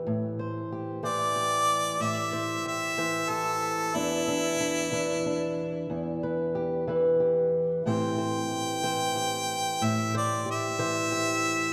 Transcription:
<<
  \new Staff \with { instrumentName = "Harmonica" } { \time 12/8 \key a \dorian \tempo 4. = 61 r4. d''4. e''4 e''4 a'4 | e'2. r2. | g''2. e''8 d''8 e''2 | }
  \new Staff \with { instrumentName = "Steel-string acoustic guitar" } { \time 12/8 \key a \dorian << { r8 c''8 g'8 c''8 g'4. c''8 g'8 c''8 g'4 | <e d'>8 d'8 d'8 d'8 d'4. b'8 g'8 b'8 g'4 | <e c' g' c''>8 c''8 g'8 c''8 g'4. c''8 g'8 c''8 g'4 | } \\ { <a, e>4. e4. a,4. e4. | e,4. e4. e,4. e4. | a,4. e4. a,4. e4. | } >> }
>>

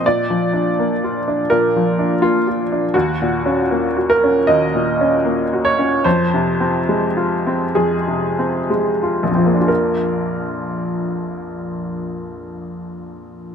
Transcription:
<<
  \new Staff \with { instrumentName = "Upright piano" } { \time 4/4 \key f \phrygian \tempo 4 = 74 d''2 bes'4 f'4 | ges'4. bes'8 ees''4. des''8 | c''2 aes'4 r4 | <bes,, f, f bes d' f' bes'>1 | }
  \new Staff \with { instrumentName = "Upright piano" } { \time 4/4 \key f \phrygian \tuplet 3/2 { bes,8 f8 d'8 bes8 f'8 d'8 bes,8 f8 d'8 bes8 f'8 d'8 } | \tuplet 3/2 { ees,8 bes,8 des'8 bes8 ges'8 des'8 ees,8 bes,8 des'8 bes8 ges'8 des'8 } | \tuplet 3/2 { f,8 c8 c'8 aes8 f'8 c'8 f,8 c8 c'8 aes8 f'8 c'8 } | r1 | }
>>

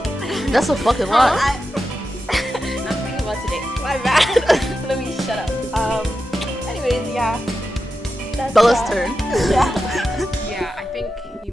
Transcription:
<<
  \new Staff \with { instrumentName = "Soft synth lead" } { \time 4/4 \key g \major \tempo 4 = 105 d''16 b'16 a'16 g'16 b'4 r2 | r8 c''16 e''8 g''8 b''16 c'''16 d'''8 c'''16 b''16 a''8 g''16~ | g''8. e''8. c''8 c''16 b'8 c''16 d''16 c''8 d''16 | e''16 d''4 r4. r16 a''16 b''16 g''16 b''16 |
a''16 fis''8 a''16 fis''8 fis''16 d''8 fis''8 d''8 e''8. | }
  \new Staff \with { instrumentName = "Clean electric guitar" } { \time 4/4 \key g \major <a d' g' b'>16 r8 <a d' g' b'>16 r16 <a d' g' b'>16 r8. <a d' g' b'>16 r8. <a d' g' b'>16 r8 | <c' e' g' c''>16 r8 <c' e' g' c''>16 r16 <c' e' g' c''>16 r8. <c' e' g' c''>16 r8 <c' e' g' c''>16 r8 <c' e' g' c''>16 | <c' e' g' c''>16 r8 <c' e' g' c''>16 r16 <c' e' g' c''>16 r8. <c' e' g' c''>16 r8. <c' e' g' c''>16 r8 | <a d' g' b'>16 r8 <a d' g' b'>16 r16 <a d' g' b'>16 r8. <a d' g' b'>16 r8 <a d' g' b'>16 r8 <a d' g' b'>16 |
<a d' fis' a'>16 r8 <a d' fis' a'>16 r16 <a d' fis' a'>16 r2 r8 | }
  \new Staff \with { instrumentName = "FM electric piano" } { \time 4/4 \key g \major <g b d' a'>8 <g b d' a'>4. r2 | <g c' e' c''>8 <g c' e' c''>4. r2 | <g c' e' c''>8 <g c' e' c''>4. r2 | <a d' g' b'>8 <a d' g' d''>4. r2 |
<a d' fis' d''>8 <a d' fis' d''>4. r2 | }
  \new Staff \with { instrumentName = "FM electric piano" } { \clef bass \time 4/4 \key g \major g,4. r2 r8 | c4. r2 r8 | c4. r2 r8 | g,4. r2 r8 |
d4. r2 r8 | }
  \new Staff \with { instrumentName = "Analog synth bass" } { \clef bass \time 4/4 \key g \major g,,8 g,,8 g,,8 fis,,8 g,,8 g,,8 g,,8 g,,8 | c,8 c,8 c,8 b,,8 c,8 c,8 c,8 c,8 | c,8 c,8 c,8 b,,8 c,8 c,8 c,8 c,8 | g,,8 g,,8 g,,8 fis,,8 g,,8 g,,8 g,,8 g,,8 |
d,8 d,8 d,8 c,8 r2 | }
  \new DrumStaff \with { instrumentName = "Drums" } \drummode { \time 4/4 <hh bd>16 hh16 hh16 <hh bd>16 sn16 hh16 <hh bd>16 hh16 hh16 hh16 <hh bd>16 hh16 sn16 hh16 hho16 hh16 | <hh bd>16 hh16 hh16 hh16 <sn tamb>16 hh16 <hh bd>16 hh16 <hh bd>16 hh16 <hh bd>16 hh16 <sn tamb>16 hh16 hh16 hh16 | <hh bd>16 hh16 hh16 hh16 <sn tamb>16 hh16 <hh bd>16 hh16 <hh bd>16 hh16 <hh bd>16 hh16 <sn tamb>16 hh16 hh16 hh16 | <hh bd>16 hh16 hh16 hh16 <sn tamb>16 hh16 <hh bd>16 hh16 <hh bd>16 hh16 <hh bd>16 hh16 <sn tamb>16 hh16 hh16 hh16 |
<hh bd>16 hh16 hh16 <hh bd>16 <sn tamb>16 hh16 <hh bd>16 hh16 <cymc bd>4 r4 | }
>>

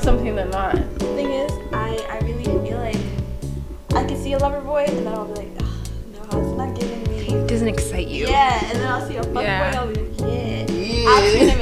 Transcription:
<<
  \new Staff \with { instrumentName = "Clean electric guitar" } { \time 4/4 \key a \major \tempo 4 = 62 r4 r16 b'8 d''16 cis''16 b'4. r16 | r1 | r1 | }
  \new Staff \with { instrumentName = "Felt piano" } { \time 4/4 \key a \major << { <eis' cis''>16 r2. r8. | r1 | r1 | } \\ { <gis d' fis' b'>8. r16 <gis d' fis' b'>4 r8 <gis d' fis' cis''>4 r8 | <fis cis' e' a'>8. r16 <fis cis' e' b'>4 r8 <fis cis' e' a'>4 <a, a cis' gis'>8~ | <a, a cis' gis'>8 r8 <a, a cis' gis'>4 r8 <a, a cis' gis'>4 r8 | } >> }
  \new Staff \with { instrumentName = "FM bass" } { \clef bass \time 4/4 \key a \major gis,,8. b,,16 r8 b,,16 b,,16 r16 d,16 gis,16 gis,,16 b,,8 cis,16 r16 | fis,,8. a,,16 r8 a,,16 a,,8 r16 cis,16 fis,16 r16 fis,,16 a,,8~ | a,,8. cis,16 r8 cis,16 cis,8 r16 e,16 a,16 r16 a,,16 gis,,8 | }
  \new DrumStaff \with { instrumentName = "Drums" } \drummode { \time 4/4 <hh bd>8 hh16 bd16 <hh sn>8 <hh bd>8 hh16 bd16 <hh bd>8 <hh sn>16 bd16 hho8 | <hh bd>8 <hh bd>8 <hh sn>8 hh16 bd16 hh8 <hh bd>8 <hh sn>16 bd16 hh8 | <hh bd>8 hh16 bd16 <hh sn>8 <hh bd>8 hh16 bd16 hh8 <hh sn>16 bd16 hh8 | }
>>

